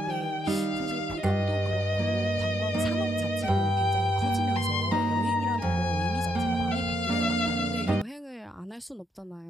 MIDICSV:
0, 0, Header, 1, 3, 480
1, 0, Start_track
1, 0, Tempo, 755668
1, 781, Time_signature, 3, 2, 24, 8
1, 1740, Tempo, 724638
1, 4620, Tempo, 820793
1, 5163, End_track
2, 0, Start_track
2, 0, Title_t, "Violin"
2, 0, Program_c, 0, 40
2, 0, Note_on_c, 0, 80, 57
2, 61, Note_on_c, 0, 79, 46
2, 71, Note_off_c, 0, 80, 0
2, 298, Note_on_c, 0, 77, 55
2, 308, Note_off_c, 0, 79, 0
2, 767, Note_off_c, 0, 77, 0
2, 771, Note_on_c, 0, 75, 71
2, 2196, Note_off_c, 0, 75, 0
2, 2213, Note_on_c, 0, 79, 78
2, 2946, Note_on_c, 0, 84, 73
2, 2956, Note_off_c, 0, 79, 0
2, 3178, Note_on_c, 0, 82, 66
2, 3188, Note_off_c, 0, 84, 0
2, 3640, Note_off_c, 0, 82, 0
2, 3644, Note_on_c, 0, 80, 62
2, 4133, Note_on_c, 0, 79, 62
2, 4143, Note_off_c, 0, 80, 0
2, 4369, Note_on_c, 0, 77, 68
2, 4379, Note_off_c, 0, 79, 0
2, 5087, Note_off_c, 0, 77, 0
2, 5091, Note_on_c, 0, 75, 56
2, 5163, Note_off_c, 0, 75, 0
2, 5163, End_track
3, 0, Start_track
3, 0, Title_t, "Nylon-string guitar"
3, 0, Program_c, 1, 24
3, 0, Note_on_c, 1, 51, 39
3, 0, Note_on_c, 1, 55, 31
3, 290, Note_off_c, 1, 55, 0
3, 297, Note_on_c, 1, 55, 30
3, 299, Note_on_c, 1, 63, 35
3, 753, Note_off_c, 1, 51, 0
3, 754, Note_off_c, 1, 55, 0
3, 754, Note_off_c, 1, 63, 0
3, 782, Note_on_c, 1, 43, 46
3, 1264, Note_on_c, 1, 58, 34
3, 1736, Note_off_c, 1, 58, 0
3, 1743, Note_on_c, 1, 58, 36
3, 1744, Note_on_c, 1, 63, 36
3, 2202, Note_off_c, 1, 43, 0
3, 2202, Note_off_c, 1, 63, 0
3, 2203, Note_off_c, 1, 58, 0
3, 2229, Note_on_c, 1, 43, 49
3, 2720, Note_on_c, 1, 58, 35
3, 3173, Note_off_c, 1, 58, 0
3, 3181, Note_on_c, 1, 58, 41
3, 3184, Note_on_c, 1, 63, 42
3, 3620, Note_off_c, 1, 43, 0
3, 3620, Note_off_c, 1, 58, 0
3, 3622, Note_off_c, 1, 63, 0
3, 3649, Note_on_c, 1, 41, 53
3, 4132, Note_on_c, 1, 58, 36
3, 4614, Note_off_c, 1, 58, 0
3, 4621, Note_on_c, 1, 58, 36
3, 4623, Note_on_c, 1, 62, 44
3, 5071, Note_off_c, 1, 58, 0
3, 5071, Note_off_c, 1, 62, 0
3, 5072, Note_off_c, 1, 41, 0
3, 5081, Note_on_c, 1, 43, 50
3, 5084, Note_on_c, 1, 58, 33
3, 5088, Note_off_c, 1, 58, 0
3, 5088, Note_on_c, 1, 58, 38
3, 5090, Note_on_c, 1, 63, 34
3, 5102, Note_off_c, 1, 63, 0
3, 5163, Note_off_c, 1, 43, 0
3, 5163, Note_off_c, 1, 58, 0
3, 5163, End_track
0, 0, End_of_file